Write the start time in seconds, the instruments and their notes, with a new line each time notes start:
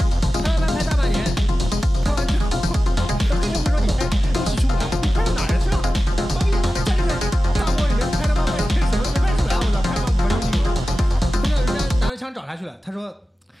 0.00 synth stab F3 C4 F4
0.11 analog synth bass F2, synth arpeggio sound F3, closed hi-hat, tambourine
0.22 analog synth bass F1, synth arpeggio sound F3, kick, mid tom, open hi-hat
0.34 analog synth bass F1, synth stab F3 C4 F4, synth arpeggio sound G#3, closed hi-hat, tambourine
0.45 synth arpeggio sound F3, kick, snare, closed hi-hat, ride, tambourine
0.57 analog synth bass F1, synth arpeggio sound F3, closed hi-hat, mid tom, tambourine
0.68 analog synth bass F1, synth stab F3 C4 F4, synth arpeggio sound G#3, open hi-hat
0.80 analog synth bass F1, synth arpeggio sound F3, mid tom, open hi-hat, tambourine
0.91 synth arpeggio sound F3, kick, closed hi-hat, ride, tambourine
1.03 analog synth bass F1, synth stab F3 C4 F4, synth arpeggio sound G#3, closed hi-hat, tambourine
1.14 analog synth bass F1, synth arpeggio sound F3, synth stab F3 C4 F4, snare, open hi-hat
1.26 analog synth bass F1, synth arpeggio sound F3, closed hi-hat, mid tom, tambourine
1.37 synth arpeggio sound G#3, kick, snare, closed hi-hat, ride, tambourine
1.49 analog synth bass F1, synth arpeggio sound F3, synth stab F3 C4 F4, closed hi-hat, mid tom, tambourine
1.60 analog synth bass D#1, synth arpeggio sound F3, open hi-hat
1.72 analog synth bass F1, synth arpeggio sound G#3, closed hi-hat, tambourine
1.83 synth arpeggio sound F3, synth stab F3 C4 F4, kick, closed hi-hat, ride, tambourine
1.95 analog synth bass F1, synth arpeggio sound F3, closed hi-hat, tambourine
2.06 analog synth bass F1, synth arpeggio sound G#3, kick, mid tom, open hi-hat
2.17 analog synth bass F1, synth stab F3 C4 F4, synth arpeggio sound F3, closed hi-hat, tambourine
2.29 synth arpeggio sound F3, kick, snare, closed hi-hat, ride, tambourine
2.40 analog synth bass F1, synth arpeggio sound G#3, closed hi-hat, mid tom, tambourine
2.51 analog synth bass F1, synth stab F3 C4 F4, synth arpeggio sound F3, open hi-hat
2.63 analog synth bass F1, synth arpeggio sound F3, mid tom, open hi-hat, tambourine
2.74 synth arpeggio sound G#3, kick, closed hi-hat, ride, tambourine
2.86 analog synth bass F1, synth arpeggio sound F3, synth stab F3 C4 F4, closed hi-hat, tambourine
2.97 analog synth bass F2, synth arpeggio sound F3, synth stab F3 C4 F4, snare, open hi-hat
3.09 analog synth bass D#1, synth arpeggio sound G#3, closed hi-hat, mid tom, tambourine
3.20 synth arpeggio sound F3, kick, snare, closed hi-hat, ride, tambourine
3.32 analog synth bass F1, synth arpeggio sound F3, synth stab F3 C4 F4, closed hi-hat, mid tom, tambourine
3.43 analog synth bass F1, synth arpeggio sound G#3, open hi-hat
3.55 analog synth bass F1, synth arpeggio sound F3, closed hi-hat, tambourine
3.66 synth arpeggio sound F3, synth stab F3 C4 F4, kick, closed hi-hat, ride, tambourine
3.78 analog synth bass F2, synth arpeggio sound G#3, closed hi-hat, tambourine
3.89 analog synth bass F1, synth arpeggio sound F3, kick, mid tom, open hi-hat
4.01 analog synth bass F1, synth arpeggio sound F3, synth stab F3 C4 F4, closed hi-hat, tambourine
4.12 synth arpeggio sound G#3, kick, snare, closed hi-hat, ride, tambourine
4.23 analog synth bass F1, synth arpeggio sound F3, closed hi-hat, mid tom, tambourine
4.35 analog synth bass F1, synth arpeggio sound F3, synth stab F3 C4 F4, open hi-hat
4.46 analog synth bass F1, synth arpeggio sound G#3, mid tom, open hi-hat, tambourine
4.57 synth arpeggio sound F3, kick, closed hi-hat, ride, tambourine
4.69 analog synth bass F1, synth stab F3 C4 F4, synth arpeggio sound F3, closed hi-hat, tambourine
4.80 analog synth bass F1, synth arpeggio sound D#3, snare, open hi-hat
4.92 analog synth bass F1, synth stab F3 C4 F4, synth arpeggio sound F3, closed hi-hat, mid tom, tambourine
5.03 synth arpeggio sound F#3, kick, snare, closed hi-hat, ride, tambourine
5.15 analog synth bass F1, synth stab F3 C4 F4, synth arpeggio sound G#3, closed hi-hat, mid tom, tambourine
5.26 analog synth bass D#1, synth arpeggio sound F3, open hi-hat
5.38 analog synth bass F1, synth arpeggio sound D#3, closed hi-hat, tambourine
5.49 synth stab F3 C4 F4, synth arpeggio sound G#3, kick, closed hi-hat, ride, tambourine
5.61 analog synth bass F1, synth arpeggio sound F3, closed hi-hat, tambourine
5.72 analog synth bass F1, synth arpeggio sound F3, kick, mid tom, open hi-hat
5.84 analog synth bass F1, synth stab F3 C4 F4, synth arpeggio sound G#3, closed hi-hat, tambourine
5.95 synth arpeggio sound F3, kick, snare, closed hi-hat, ride, tambourine
6.07 analog synth bass F1, synth arpeggio sound F3, closed hi-hat, mid tom, tambourine
6.18 analog synth bass F1, synth stab F3 C4 F4, synth arpeggio sound G#3, open hi-hat
6.30 analog synth bass F1, synth arpeggio sound F3, mid tom, open hi-hat, tambourine
6.41 synth arpeggio sound F3, kick, closed hi-hat, ride, tambourine
6.52 analog synth bass F1, synth stab F3 C4 F4, synth arpeggio sound G#3, closed hi-hat, tambourine
6.64 analog synth bass F2, synth arpeggio sound F3, synth stab F3 C4 F4, snare, open hi-hat
6.75 analog synth bass D#1, synth arpeggio sound F3, closed hi-hat, mid tom, tambourine
6.87 synth arpeggio sound G#3, kick, snare, closed hi-hat, ride, tambourine
6.98 analog synth bass F1, synth stab F3 C4 F4, synth arpeggio sound F3, closed hi-hat, mid tom, tambourine
7.09 analog synth bass F1, synth arpeggio sound F3, open hi-hat
7.21 analog synth bass F1, synth arpeggio sound G#3, closed hi-hat, tambourine
7.32 synth stab F3 C4 F4, synth arpeggio sound F3, kick, closed hi-hat, ride, tambourine
7.44 analog synth bass F2, synth arpeggio sound F3, closed hi-hat, tambourine
7.55 analog synth bass F1, synth arpeggio sound G#3, kick, mid tom, open hi-hat
7.67 analog synth bass F1, synth arpeggio sound F3, synth stab F3 C4 F4, closed hi-hat, tambourine
7.78 synth arpeggio sound F3, kick, snare, closed hi-hat, ride, tambourine
7.90 analog synth bass F1, synth arpeggio sound G#3, closed hi-hat, mid tom, tambourine
8.01 analog synth bass F1, synth stab F3 C4 F4, synth arpeggio sound F3, open hi-hat
8.13 analog synth bass F1, synth arpeggio sound F3, mid tom, open hi-hat, tambourine
8.24 synth arpeggio sound G#3, kick, closed hi-hat, ride, tambourine
8.36 analog synth bass F1, synth stab F3 C4 F4, synth arpeggio sound F3, closed hi-hat, tambourine
8.47 analog synth bass F1, synth arpeggio sound F3, synth stab F3 C4 F4, snare, open hi-hat
8.59 analog synth bass F1, synth arpeggio sound G#3, closed hi-hat, mid tom, tambourine
8.70 synth arpeggio sound F3, kick, snare, closed hi-hat, ride, tambourine
8.82 analog synth bass F1, synth stab F3 C4 F4, synth arpeggio sound F3, closed hi-hat, mid tom, tambourine
8.93 analog synth bass D#1, synth arpeggio sound G#3, open hi-hat
9.04 analog synth bass F1, synth arpeggio sound F3, closed hi-hat, tambourine
9.16 synth arpeggio sound F3, synth stab F3 C4 F4, kick, closed hi-hat, ride, tambourine
9.27 analog synth bass F1, synth arpeggio sound G#3, closed hi-hat, tambourine
9.38 analog synth bass F1, synth arpeggio sound F3, kick, mid tom, open hi-hat
9.50 analog synth bass F1, synth arpeggio sound F3, synth stab F3 C4 F4, closed hi-hat, tambourine
9.61 synth arpeggio sound G#3, kick, snare, closed hi-hat, ride, tambourine
9.73 analog synth bass F1, synth arpeggio sound F3, closed hi-hat, mid tom, tambourine
9.84 analog synth bass F1, synth stab F3 C4 F4, synth arpeggio sound F3, open hi-hat
9.96 analog synth bass F1, synth arpeggio sound G#3, mid tom, open hi-hat, tambourine
10.07 synth arpeggio sound F3, kick, closed hi-hat, ride, tambourine
10.19 analog synth bass F1, synth stab F3 C4 F4, synth arpeggio sound F3, closed hi-hat, tambourine
10.30 analog synth bass F2, synth stab F3 C4 F4, synth arpeggio sound G#3, snare, open hi-hat
10.42 analog synth bass D#1, synth arpeggio sound F3, closed hi-hat, mid tom, tambourine
10.53 synth arpeggio sound F3, kick, snare, closed hi-hat, ride, tambourine
10.65 analog synth bass F1, synth stab F3 C4 F4, synth arpeggio sound G#3, closed hi-hat, mid tom, tambourine
10.76 analog synth bass F1, synth arpeggio sound F3, open hi-hat
10.88 analog synth bass F1, synth arpeggio sound F3, closed hi-hat, tambourine
10.99 synth stab F3 C4 F4, synth arpeggio sound G#3, kick, closed hi-hat, ride, tambourine
11.11 analog synth bass F2, synth arpeggio sound F3, closed hi-hat, tambourine
11.22 analog synth bass F1, synth arpeggio sound F3, kick, mid tom, open hi-hat
11.33 analog synth bass F1, synth stab F3 C4 F4, synth arpeggio sound G#3, closed hi-hat, tambourine
11.45 synth arpeggio sound F3, kick, snare, closed hi-hat, ride, tambourine
11.56 analog synth bass F1, synth arpeggio sound F3, closed hi-hat, mid tom, tambourine
11.67 analog synth bass F1, synth stab F3 C4 F4, synth arpeggio sound G#3, open hi-hat
11.79 analog synth bass F1, synth arpeggio sound F3, mid tom, open hi-hat, tambourine
11.90 synth arpeggio sound F3, kick, closed hi-hat, ride, tambourine
12.02 analog synth bass F1, synth stab F3 C4 F4, synth arpeggio sound G#3, closed hi-hat, tambourine